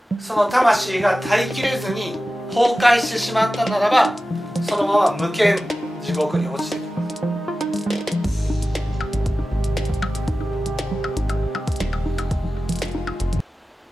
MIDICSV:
0, 0, Header, 1, 6, 480
1, 0, Start_track
1, 0, Key_signature, -4, "major"
1, 0, Tempo, 508475
1, 102, Time_signature, 4, 2, 24, 8
1, 12653, End_track
2, 0, Start_track
2, 0, Title_t, "Ambient pad"
2, 0, Program_c, 0, 92
2, 100, Note_on_c, 0, 48, 73
2, 100, Note_on_c, 0, 56, 64
2, 101, Note_on_c, 0, 67, 85
2, 2002, Note_off_c, 0, 67, 0
2, 2020, Note_on_c, 0, 65, 79
2, 3903, Note_off_c, 0, 48, 0
2, 3903, Note_off_c, 0, 56, 0
2, 3941, Note_on_c, 0, 51, 75
2, 3941, Note_on_c, 0, 56, 71
2, 5823, Note_off_c, 0, 65, 0
2, 5861, Note_on_c, 0, 63, 85
2, 7744, Note_off_c, 0, 51, 0
2, 7744, Note_off_c, 0, 56, 0
2, 7762, Note_off_c, 0, 63, 0
2, 7781, Note_on_c, 0, 56, 69
2, 7781, Note_on_c, 0, 67, 82
2, 7782, Note_on_c, 0, 48, 75
2, 11584, Note_off_c, 0, 48, 0
2, 11584, Note_off_c, 0, 67, 0
2, 11620, Note_on_c, 0, 65, 84
2, 11621, Note_on_c, 0, 51, 76
2, 12653, Note_off_c, 0, 51, 0
2, 12653, Note_off_c, 0, 56, 0
2, 12653, Note_off_c, 0, 65, 0
2, 12653, End_track
3, 0, Start_track
3, 0, Title_t, "Synth arpeggio sound"
3, 0, Program_c, 1, 84
3, 103, Note_on_c, 1, 55, 100
3, 216, Note_off_c, 1, 55, 0
3, 342, Note_on_c, 1, 63, 95
3, 451, Note_off_c, 1, 63, 0
3, 462, Note_on_c, 1, 63, 73
3, 568, Note_off_c, 1, 63, 0
3, 703, Note_on_c, 1, 55, 72
3, 808, Note_off_c, 1, 55, 0
3, 943, Note_on_c, 1, 55, 95
3, 1056, Note_off_c, 1, 55, 0
3, 1182, Note_on_c, 1, 63, 97
3, 1291, Note_off_c, 1, 63, 0
3, 1302, Note_on_c, 1, 63, 71
3, 1408, Note_off_c, 1, 63, 0
3, 1542, Note_on_c, 1, 55, 80
3, 1648, Note_off_c, 1, 55, 0
3, 1782, Note_on_c, 1, 55, 91
3, 1896, Note_off_c, 1, 55, 0
3, 2022, Note_on_c, 1, 63, 98
3, 2131, Note_off_c, 1, 63, 0
3, 2142, Note_on_c, 1, 63, 73
3, 2248, Note_off_c, 1, 63, 0
3, 2382, Note_on_c, 1, 55, 76
3, 2488, Note_off_c, 1, 55, 0
3, 2623, Note_on_c, 1, 55, 97
3, 2736, Note_off_c, 1, 55, 0
3, 2862, Note_on_c, 1, 63, 97
3, 2971, Note_off_c, 1, 63, 0
3, 2983, Note_on_c, 1, 63, 78
3, 3088, Note_off_c, 1, 63, 0
3, 3222, Note_on_c, 1, 55, 72
3, 3328, Note_off_c, 1, 55, 0
3, 3462, Note_on_c, 1, 55, 96
3, 3576, Note_off_c, 1, 55, 0
3, 3702, Note_on_c, 1, 63, 90
3, 3811, Note_off_c, 1, 63, 0
3, 3822, Note_on_c, 1, 63, 74
3, 3928, Note_off_c, 1, 63, 0
3, 4063, Note_on_c, 1, 53, 75
3, 4168, Note_off_c, 1, 53, 0
3, 4302, Note_on_c, 1, 53, 103
3, 4416, Note_off_c, 1, 53, 0
3, 4542, Note_on_c, 1, 63, 99
3, 4651, Note_off_c, 1, 63, 0
3, 4663, Note_on_c, 1, 63, 74
3, 4768, Note_off_c, 1, 63, 0
3, 4902, Note_on_c, 1, 53, 79
3, 5008, Note_off_c, 1, 53, 0
3, 5142, Note_on_c, 1, 53, 99
3, 5256, Note_off_c, 1, 53, 0
3, 5382, Note_on_c, 1, 63, 102
3, 5491, Note_off_c, 1, 63, 0
3, 5502, Note_on_c, 1, 63, 73
3, 5608, Note_off_c, 1, 63, 0
3, 5742, Note_on_c, 1, 53, 73
3, 5848, Note_off_c, 1, 53, 0
3, 5982, Note_on_c, 1, 53, 103
3, 6096, Note_off_c, 1, 53, 0
3, 6222, Note_on_c, 1, 63, 102
3, 6331, Note_off_c, 1, 63, 0
3, 6342, Note_on_c, 1, 63, 84
3, 6448, Note_off_c, 1, 63, 0
3, 6582, Note_on_c, 1, 53, 73
3, 6688, Note_off_c, 1, 53, 0
3, 6822, Note_on_c, 1, 53, 97
3, 6936, Note_off_c, 1, 53, 0
3, 7062, Note_on_c, 1, 65, 97
3, 7176, Note_off_c, 1, 65, 0
3, 7182, Note_on_c, 1, 63, 101
3, 7296, Note_off_c, 1, 63, 0
3, 7302, Note_on_c, 1, 56, 79
3, 7408, Note_off_c, 1, 56, 0
3, 7423, Note_on_c, 1, 56, 96
3, 7528, Note_off_c, 1, 56, 0
3, 7663, Note_on_c, 1, 53, 72
3, 7776, Note_off_c, 1, 53, 0
3, 7783, Note_on_c, 1, 55, 99
3, 7897, Note_off_c, 1, 55, 0
3, 8023, Note_on_c, 1, 63, 99
3, 8132, Note_off_c, 1, 63, 0
3, 8143, Note_on_c, 1, 63, 76
3, 8248, Note_off_c, 1, 63, 0
3, 8383, Note_on_c, 1, 55, 76
3, 8488, Note_off_c, 1, 55, 0
3, 8623, Note_on_c, 1, 55, 101
3, 8737, Note_off_c, 1, 55, 0
3, 8863, Note_on_c, 1, 63, 97
3, 8972, Note_off_c, 1, 63, 0
3, 8984, Note_on_c, 1, 63, 72
3, 9089, Note_off_c, 1, 63, 0
3, 9223, Note_on_c, 1, 55, 80
3, 9328, Note_off_c, 1, 55, 0
3, 9463, Note_on_c, 1, 55, 93
3, 9576, Note_off_c, 1, 55, 0
3, 9703, Note_on_c, 1, 63, 98
3, 9812, Note_off_c, 1, 63, 0
3, 9823, Note_on_c, 1, 63, 76
3, 9928, Note_off_c, 1, 63, 0
3, 10063, Note_on_c, 1, 55, 78
3, 10168, Note_off_c, 1, 55, 0
3, 10303, Note_on_c, 1, 55, 101
3, 10416, Note_off_c, 1, 55, 0
3, 10543, Note_on_c, 1, 63, 97
3, 10651, Note_off_c, 1, 63, 0
3, 10663, Note_on_c, 1, 63, 79
3, 10768, Note_off_c, 1, 63, 0
3, 10903, Note_on_c, 1, 55, 73
3, 11008, Note_off_c, 1, 55, 0
3, 11143, Note_on_c, 1, 55, 101
3, 11256, Note_off_c, 1, 55, 0
3, 11383, Note_on_c, 1, 63, 98
3, 11492, Note_off_c, 1, 63, 0
3, 11503, Note_on_c, 1, 63, 78
3, 11608, Note_off_c, 1, 63, 0
3, 11742, Note_on_c, 1, 53, 76
3, 11848, Note_off_c, 1, 53, 0
3, 11982, Note_on_c, 1, 53, 102
3, 12096, Note_off_c, 1, 53, 0
3, 12222, Note_on_c, 1, 63, 102
3, 12331, Note_off_c, 1, 63, 0
3, 12342, Note_on_c, 1, 63, 73
3, 12448, Note_off_c, 1, 63, 0
3, 12582, Note_on_c, 1, 53, 78
3, 12653, Note_off_c, 1, 53, 0
3, 12653, End_track
4, 0, Start_track
4, 0, Title_t, "Acid bass"
4, 0, Program_c, 2, 38
4, 7781, Note_on_c, 2, 32, 96
4, 8549, Note_off_c, 2, 32, 0
4, 8622, Note_on_c, 2, 32, 100
4, 8910, Note_off_c, 2, 32, 0
4, 8982, Note_on_c, 2, 32, 90
4, 10470, Note_off_c, 2, 32, 0
4, 10542, Note_on_c, 2, 32, 96
4, 10829, Note_off_c, 2, 32, 0
4, 11141, Note_on_c, 2, 27, 103
4, 11381, Note_on_c, 2, 29, 95
4, 11395, Note_off_c, 2, 27, 0
4, 12389, Note_off_c, 2, 29, 0
4, 12462, Note_on_c, 2, 29, 102
4, 12653, Note_off_c, 2, 29, 0
4, 12653, End_track
5, 0, Start_track
5, 0, Title_t, "Percussion blips"
5, 8501, Note_on_c, 9, 60, 51
5, 8596, Note_off_c, 9, 60, 0
5, 9463, Note_on_c, 9, 60, 77
5, 9557, Note_off_c, 9, 60, 0
5, 10423, Note_on_c, 9, 60, 49
5, 10518, Note_off_c, 9, 60, 0
5, 10663, Note_on_c, 9, 60, 34
5, 10757, Note_off_c, 9, 60, 0
5, 10902, Note_on_c, 9, 60, 50
5, 10997, Note_off_c, 9, 60, 0
5, 11262, Note_on_c, 9, 60, 51
5, 11356, Note_off_c, 9, 60, 0
5, 11502, Note_on_c, 9, 60, 52
5, 11596, Note_off_c, 9, 60, 0
5, 12341, Note_on_c, 9, 60, 48
5, 12435, Note_off_c, 9, 60, 0
5, 12653, End_track
6, 0, Start_track
6, 0, Title_t, "Drums"
6, 102, Note_on_c, 9, 42, 49
6, 196, Note_off_c, 9, 42, 0
6, 461, Note_on_c, 9, 42, 59
6, 556, Note_off_c, 9, 42, 0
6, 581, Note_on_c, 9, 38, 106
6, 581, Note_on_c, 9, 42, 47
6, 675, Note_off_c, 9, 38, 0
6, 675, Note_off_c, 9, 42, 0
6, 941, Note_on_c, 9, 42, 61
6, 1035, Note_off_c, 9, 42, 0
6, 1061, Note_on_c, 9, 42, 48
6, 1155, Note_off_c, 9, 42, 0
6, 1421, Note_on_c, 9, 38, 52
6, 1421, Note_on_c, 9, 42, 57
6, 1516, Note_off_c, 9, 38, 0
6, 1516, Note_off_c, 9, 42, 0
6, 1541, Note_on_c, 9, 38, 108
6, 1541, Note_on_c, 9, 42, 47
6, 1636, Note_off_c, 9, 38, 0
6, 1636, Note_off_c, 9, 42, 0
6, 1902, Note_on_c, 9, 42, 62
6, 1996, Note_off_c, 9, 42, 0
6, 2022, Note_on_c, 9, 42, 50
6, 2117, Note_off_c, 9, 42, 0
6, 2382, Note_on_c, 9, 42, 59
6, 2477, Note_off_c, 9, 42, 0
6, 2502, Note_on_c, 9, 38, 103
6, 2502, Note_on_c, 9, 42, 50
6, 2596, Note_off_c, 9, 38, 0
6, 2596, Note_off_c, 9, 42, 0
6, 2862, Note_on_c, 9, 42, 63
6, 2957, Note_off_c, 9, 42, 0
6, 2982, Note_on_c, 9, 42, 49
6, 3076, Note_off_c, 9, 42, 0
6, 3342, Note_on_c, 9, 38, 56
6, 3342, Note_on_c, 9, 42, 61
6, 3436, Note_off_c, 9, 38, 0
6, 3436, Note_off_c, 9, 42, 0
6, 3462, Note_on_c, 9, 38, 112
6, 3462, Note_on_c, 9, 42, 50
6, 3556, Note_off_c, 9, 38, 0
6, 3556, Note_off_c, 9, 42, 0
6, 3822, Note_on_c, 9, 42, 65
6, 3916, Note_off_c, 9, 42, 0
6, 3942, Note_on_c, 9, 42, 48
6, 4037, Note_off_c, 9, 42, 0
6, 4301, Note_on_c, 9, 42, 61
6, 4396, Note_off_c, 9, 42, 0
6, 4422, Note_on_c, 9, 38, 109
6, 4422, Note_on_c, 9, 42, 46
6, 4452, Note_off_c, 9, 42, 0
6, 4452, Note_on_c, 9, 42, 37
6, 4482, Note_off_c, 9, 42, 0
6, 4482, Note_on_c, 9, 42, 31
6, 4511, Note_off_c, 9, 42, 0
6, 4511, Note_on_c, 9, 42, 26
6, 4516, Note_off_c, 9, 38, 0
6, 4606, Note_off_c, 9, 42, 0
6, 4781, Note_on_c, 9, 42, 63
6, 4875, Note_off_c, 9, 42, 0
6, 4901, Note_on_c, 9, 42, 49
6, 4995, Note_off_c, 9, 42, 0
6, 5261, Note_on_c, 9, 38, 54
6, 5261, Note_on_c, 9, 42, 60
6, 5356, Note_off_c, 9, 38, 0
6, 5356, Note_off_c, 9, 42, 0
6, 5381, Note_on_c, 9, 38, 117
6, 5381, Note_on_c, 9, 42, 50
6, 5476, Note_off_c, 9, 38, 0
6, 5476, Note_off_c, 9, 42, 0
6, 5801, Note_on_c, 9, 42, 65
6, 5861, Note_off_c, 9, 42, 0
6, 5861, Note_on_c, 9, 42, 49
6, 5956, Note_off_c, 9, 42, 0
6, 6221, Note_on_c, 9, 42, 58
6, 6315, Note_off_c, 9, 42, 0
6, 6341, Note_on_c, 9, 38, 109
6, 6341, Note_on_c, 9, 42, 46
6, 6435, Note_off_c, 9, 38, 0
6, 6435, Note_off_c, 9, 42, 0
6, 6701, Note_on_c, 9, 42, 60
6, 6761, Note_off_c, 9, 42, 0
6, 6761, Note_on_c, 9, 42, 50
6, 6855, Note_off_c, 9, 42, 0
6, 7182, Note_on_c, 9, 38, 59
6, 7182, Note_on_c, 9, 42, 57
6, 7276, Note_off_c, 9, 38, 0
6, 7276, Note_off_c, 9, 42, 0
6, 7302, Note_on_c, 9, 42, 45
6, 7326, Note_off_c, 9, 42, 0
6, 7326, Note_on_c, 9, 42, 39
6, 7350, Note_off_c, 9, 42, 0
6, 7350, Note_on_c, 9, 42, 31
6, 7374, Note_off_c, 9, 42, 0
6, 7374, Note_on_c, 9, 42, 25
6, 7397, Note_off_c, 9, 42, 0
6, 7397, Note_on_c, 9, 42, 21
6, 7462, Note_on_c, 9, 38, 76
6, 7486, Note_off_c, 9, 38, 0
6, 7486, Note_on_c, 9, 38, 59
6, 7492, Note_off_c, 9, 42, 0
6, 7510, Note_off_c, 9, 38, 0
6, 7510, Note_on_c, 9, 38, 51
6, 7534, Note_off_c, 9, 38, 0
6, 7534, Note_on_c, 9, 38, 41
6, 7558, Note_off_c, 9, 38, 0
6, 7558, Note_on_c, 9, 38, 34
6, 7622, Note_off_c, 9, 38, 0
6, 7622, Note_on_c, 9, 38, 91
6, 7662, Note_on_c, 9, 42, 63
6, 7716, Note_off_c, 9, 38, 0
6, 7757, Note_off_c, 9, 42, 0
6, 7781, Note_on_c, 9, 36, 97
6, 7783, Note_on_c, 9, 42, 53
6, 7783, Note_on_c, 9, 49, 87
6, 7876, Note_off_c, 9, 36, 0
6, 7877, Note_off_c, 9, 42, 0
6, 7877, Note_off_c, 9, 49, 0
6, 8142, Note_on_c, 9, 42, 64
6, 8236, Note_off_c, 9, 42, 0
6, 8262, Note_on_c, 9, 38, 111
6, 8262, Note_on_c, 9, 42, 49
6, 8356, Note_off_c, 9, 38, 0
6, 8356, Note_off_c, 9, 42, 0
6, 8622, Note_on_c, 9, 42, 64
6, 8716, Note_off_c, 9, 42, 0
6, 8741, Note_on_c, 9, 36, 81
6, 8742, Note_on_c, 9, 42, 52
6, 8836, Note_off_c, 9, 36, 0
6, 8836, Note_off_c, 9, 42, 0
6, 9102, Note_on_c, 9, 42, 62
6, 9196, Note_off_c, 9, 42, 0
6, 9221, Note_on_c, 9, 38, 112
6, 9221, Note_on_c, 9, 42, 50
6, 9302, Note_off_c, 9, 42, 0
6, 9302, Note_on_c, 9, 42, 39
6, 9316, Note_off_c, 9, 38, 0
6, 9342, Note_on_c, 9, 36, 81
6, 9382, Note_off_c, 9, 42, 0
6, 9382, Note_on_c, 9, 42, 33
6, 9436, Note_off_c, 9, 36, 0
6, 9476, Note_off_c, 9, 42, 0
6, 9582, Note_on_c, 9, 42, 68
6, 9677, Note_off_c, 9, 42, 0
6, 9702, Note_on_c, 9, 36, 98
6, 9702, Note_on_c, 9, 42, 51
6, 9796, Note_off_c, 9, 36, 0
6, 9797, Note_off_c, 9, 42, 0
6, 10063, Note_on_c, 9, 42, 65
6, 10157, Note_off_c, 9, 42, 0
6, 10183, Note_on_c, 9, 38, 117
6, 10183, Note_on_c, 9, 42, 51
6, 10277, Note_off_c, 9, 38, 0
6, 10277, Note_off_c, 9, 42, 0
6, 10542, Note_on_c, 9, 42, 65
6, 10637, Note_off_c, 9, 42, 0
6, 10663, Note_on_c, 9, 42, 52
6, 10757, Note_off_c, 9, 42, 0
6, 11022, Note_on_c, 9, 36, 115
6, 11022, Note_on_c, 9, 42, 59
6, 11062, Note_off_c, 9, 42, 0
6, 11062, Note_on_c, 9, 42, 48
6, 11102, Note_off_c, 9, 42, 0
6, 11102, Note_on_c, 9, 42, 39
6, 11116, Note_off_c, 9, 36, 0
6, 11143, Note_off_c, 9, 42, 0
6, 11143, Note_on_c, 9, 38, 118
6, 11143, Note_on_c, 9, 42, 52
6, 11237, Note_off_c, 9, 38, 0
6, 11237, Note_off_c, 9, 42, 0
6, 11502, Note_on_c, 9, 42, 68
6, 11596, Note_off_c, 9, 42, 0
6, 11621, Note_on_c, 9, 36, 105
6, 11622, Note_on_c, 9, 42, 52
6, 11716, Note_off_c, 9, 36, 0
6, 11716, Note_off_c, 9, 42, 0
6, 11982, Note_on_c, 9, 42, 59
6, 12011, Note_off_c, 9, 42, 0
6, 12011, Note_on_c, 9, 42, 48
6, 12042, Note_off_c, 9, 42, 0
6, 12042, Note_on_c, 9, 42, 40
6, 12072, Note_off_c, 9, 42, 0
6, 12072, Note_on_c, 9, 42, 33
6, 12101, Note_off_c, 9, 42, 0
6, 12101, Note_on_c, 9, 38, 114
6, 12101, Note_on_c, 9, 42, 50
6, 12162, Note_off_c, 9, 42, 0
6, 12162, Note_on_c, 9, 42, 18
6, 12191, Note_off_c, 9, 42, 0
6, 12191, Note_on_c, 9, 42, 15
6, 12195, Note_off_c, 9, 38, 0
6, 12286, Note_off_c, 9, 42, 0
6, 12461, Note_on_c, 9, 42, 65
6, 12556, Note_off_c, 9, 42, 0
6, 12581, Note_on_c, 9, 36, 37
6, 12582, Note_on_c, 9, 42, 52
6, 12611, Note_off_c, 9, 36, 0
6, 12611, Note_on_c, 9, 36, 42
6, 12653, Note_off_c, 9, 36, 0
6, 12653, Note_off_c, 9, 42, 0
6, 12653, End_track
0, 0, End_of_file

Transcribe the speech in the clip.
その魂が耐えきれずに崩壊してしまったならばそのまま無限地獄に落ちていくます